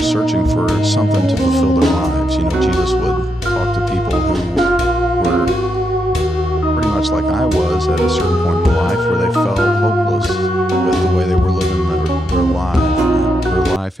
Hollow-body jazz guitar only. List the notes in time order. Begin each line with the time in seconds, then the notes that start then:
2.53 F#3 C4
5.24 F#3 C4 F4
7.98 B3 A#4
10.71 F#3 C4
12.97 F#3 C4 F4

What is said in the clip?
searching for something to fulfill their lives. You know, Jesus would talk to people who were pretty much like I was at a certain point in my life, where they felt hopeless with the way they were living their their life, their life,